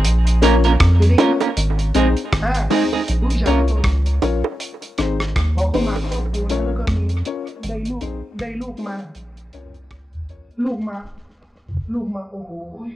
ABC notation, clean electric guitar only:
X:1
M:4/4
L:1/16
Q:"Swing 16ths" 1/4=79
K:Bbm
V:1 name="Clean electric guitar"
z2 [B,DFB] [B,DFB] z2 [B,DFB] [B,DFB] z2 [A,CEA] z3 [A,CEA] [A,CEA] | z2 [B,DFB] z12 z | z16 | z16 |]